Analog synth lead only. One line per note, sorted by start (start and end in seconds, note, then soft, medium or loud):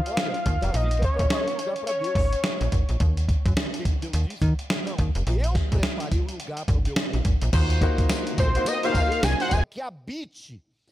0.00 0.77 F5 loud
0.76 1.03 D#5 loud
1.04 1.84 C#5 loud
1.89 2.69 C#5 medium
8.39 8.65 C5 medium
8.67 8.83 D#5 loud
8.84 9.25 F5 loud
9.24 9.41 G#5 loud
9.41 9.54 F#5 loud
9.53 9.64 G#5 loud